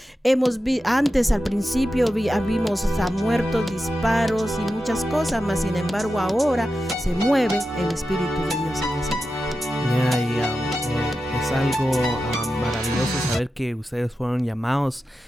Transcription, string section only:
0.45 7.71 E4 medium
0.66 6.90 G4 medium
1.48 7.77 B4 medium
2.25 4.68 G5 medium
4.56 13.34 F#5 medium
6.90 13.41 D4 medium
7.08 13.34 F#4 medium
8.05 13.41 A4 medium
13.34 13.41 E4 medium

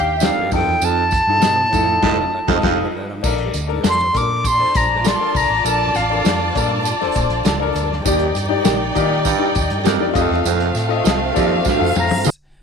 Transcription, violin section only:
0.00 0.16 G4 medium
0.00 0.16 G5 medium
4.45 8.02 F4 medium
4.45 8.02 D5 medium
4.45 8.02 A5 medium
8.06 10.12 D#4 medium
8.06 10.12 D5 medium
8.06 10.12 G5 medium
10.15 12.30 A3 medium
10.15 12.30 C4 medium
10.15 12.30 F5 medium

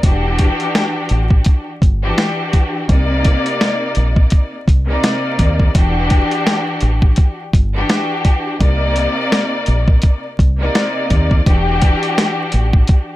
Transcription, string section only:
0.03 1.69 E3 loud
0.03 1.70 D4 loud
0.03 1.70 F#4 loud
0.03 1.70 G4 loud
2.03 2.83 E3 loud
2.03 2.83 D4 medium
2.03 2.84 F#4 medium
2.03 2.84 G4 loud
2.87 4.55 C3 loud
2.87 4.55 A#3 loud
2.87 4.55 D#4 loud
2.87 4.56 D5 loud
4.88 5.68 C3 loud
4.88 5.69 A#3 medium
4.88 5.69 D#4 medium
4.88 5.70 D5 loud
5.74 7.41 E3 loud
5.74 7.41 D4 loud
5.74 7.41 F#4 loud
5.74 7.42 G4 loud
7.74 8.55 E3 loud
7.74 8.55 D4 medium
7.74 8.55 F#4 medium
7.74 8.56 G4 loud
8.59 10.26 C3 loud
8.59 10.27 A#3 loud
8.59 10.27 D#4 loud
8.59 10.27 D5 loud
10.59 11.40 C3 loud
10.59 11.40 A#3 medium
10.59 11.41 D#4 medium
10.59 11.41 D5 loud
11.45 13.12 E3 loud
11.45 13.13 D4 loud
11.45 13.13 F#4 loud
11.45 13.13 G4 loud

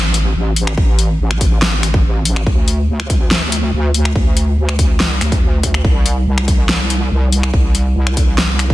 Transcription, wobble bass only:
0.00 0.34 A1 loud
0.35 0.76 A1 loud
0.78 1.18 A1 loud
1.20 2.03 A1 loud
2.04 2.45 A1 loud
2.47 2.87 D2 loud
2.89 3.72 D2 loud
3.73 4.14 D2 loud
4.16 4.56 D2 loud
4.58 5.02 D2 loud
5.02 5.20 C#2 loud
5.21 5.41 D2 loud
5.42 5.62 D2 loud
5.63 5.83 D2 loud
5.85 6.25 C2 loud
6.27 7.10 C2 loud
7.11 7.52 C2 loud
7.54 7.94 C2 loud
7.96 8.73 C2 loud

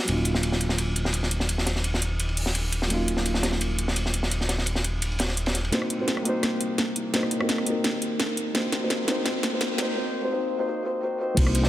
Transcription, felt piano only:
0.04 2.85 F#3 medium
0.04 2.87 A#3 medium
0.04 2.88 C#4 medium
0.09 2.89 D#4 medium
0.09 2.90 F4 medium
2.87 5.69 F#3 medium
2.87 5.69 A#3 medium
2.87 5.70 C#4 medium
2.92 5.71 D#4 medium
2.92 5.72 F4 medium
5.71 5.96 A#3 medium
5.71 5.97 C4 medium
5.71 5.97 D#4 medium
5.71 5.98 F#4 medium
5.71 5.98 C5 medium
5.98 6.21 A#3 medium
5.98 6.22 C4 medium
5.98 6.24 D#4 medium
5.98 6.24 F#4 medium
5.98 6.24 C5 medium
6.22 7.10 A#3 medium
6.22 7.11 C4 medium
6.22 7.12 D#4 medium
6.27 7.13 F#4 medium
6.27 7.13 C5 loud
7.12 7.37 A#3 medium
7.12 7.38 C4 medium
7.12 7.38 D#4 medium
7.12 7.39 F#4 medium
7.12 7.39 C5 medium
7.39 7.62 A#3 medium
7.39 7.63 C4 medium
7.39 7.65 D#4 medium
7.39 7.65 F#4 medium
7.39 7.65 A#4 medium
7.63 8.51 A#3 medium
7.63 8.52 C4 medium
7.63 8.53 D#4 medium
7.68 8.54 F#4 medium
7.68 8.55 A#4 medium
8.53 8.79 A#3 medium
8.53 8.79 C4 medium
8.53 8.80 D#4 medium
8.53 8.80 F#4 medium
8.53 8.80 C5 medium
8.80 9.03 A#3 medium
8.80 9.04 C4 medium
8.80 9.06 D#4 medium
8.80 9.06 F#4 medium
8.80 9.07 C5 medium
9.04 9.22 A#3 medium
9.04 9.23 C4 medium
9.04 9.24 D#4 medium
9.09 9.25 F#4 medium
9.09 9.25 C5 medium
9.24 9.49 A#3 medium
9.24 9.50 C4 medium
9.24 9.50 D#4 medium
9.24 9.51 F#4 medium
9.24 9.51 C5 medium
9.51 9.73 A#3 medium
9.51 9.75 C4 medium
9.51 9.76 D#4 medium
9.51 9.77 F#4 medium
9.51 9.77 C5 medium
9.75 9.93 A#3 medium
9.75 9.94 C4 medium
9.75 9.95 D#4 medium
9.80 9.95 F#4 medium
9.80 9.96 C5 loud
9.94 10.20 A#3 medium
9.94 10.20 C4 medium
9.94 10.21 D#4 medium
9.94 10.21 F#4 medium
9.94 10.22 C5 medium
10.21 10.28 A#3 medium
10.21 10.29 C4 medium
10.21 10.30 D#4 medium
10.21 10.30 F#4 medium
10.21 10.31 C5 medium
10.30 10.55 A#3 medium
10.30 10.56 C4 medium
10.30 10.56 D#4 medium
10.30 10.56 F#4 medium
10.30 10.57 C5 medium
10.57 10.63 A#3 medium
10.57 10.64 C4 medium
10.57 10.65 D#4 medium
10.57 10.66 F#4 medium
10.57 10.66 C5 medium
10.65 10.81 A#3 medium
10.65 10.82 C4 medium
10.65 10.83 D#4 medium
10.65 10.83 F#4 medium
10.65 10.84 C5 medium
10.83 10.99 A#3 medium
10.83 11.00 C4 medium
10.83 11.01 D#4 medium
10.83 11.01 F#4 medium
10.83 11.01 C5 medium
11.00 11.16 A#3 medium
11.00 11.17 C4 medium
11.00 11.18 D#4 medium
11.00 11.19 F#4 medium
11.00 11.19 C5 medium
11.18 11.34 A#3 medium
11.18 11.35 C4 medium
11.18 11.36 D#4 medium
11.18 11.36 F#4 medium
11.18 11.37 C5 medium
11.36 11.61 A#3 medium
11.36 11.62 C4 medium
11.36 11.62 D#4 medium
11.36 11.62 F#4 medium
11.36 11.63 C5 medium
11.62 11.69 A#3 medium
11.62 11.69 C4 medium
11.62 11.69 D#4 medium
11.62 11.69 F#4 medium

